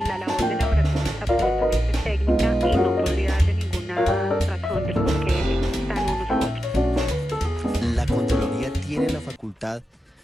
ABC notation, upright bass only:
X:1
M:4/4
L:1/8
Q:"Swing" 1/4=179
K:Gdor
V:1 name="Upright bass" clef=bass
G,,2 A,,2 D,,2 A,,,2 | _A,,,2 B,,,2 _D,,2 _C,,2 | _G,,2 _D,,2 F,,2 _A,,2 | G,,2 F,,2 C,,2 D,,2 |
F,,,2 G,,,2 A,,,2 B,,,2 | =B,,,2 D,,2 E,,2 (3^F,, E,, D,, | A,,2 ^G,, z _G,, z E,,2 |]